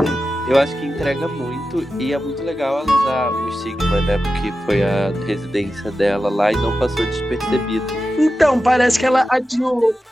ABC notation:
X:1
M:2/4
L:1/16
Q:1/4=64
K:Ephr
V:1 name="Mandolin"
B2 A2 B3 z | z4 ^c4 | A2 ^G2 A3 z | z4 B2 A2 |
^G2 A4 z2 |]
V:2 name="Nylon-string guitar"
E,2 B,2 ^G2 B,2 | A,2 E2 A,2 E2 | F,2 C2 F,2 C2 | E,2 B,2 ^G2 B,2 |
A,2 E2 A,2 E2 |]
V:3 name="Upright bass" clef=bass
E,,4 B,,,4 | A,,,4 E,,4 | F,,,4 B,,,4 | E,,,4 B,,,4 |
A,,,4 E,,4 |]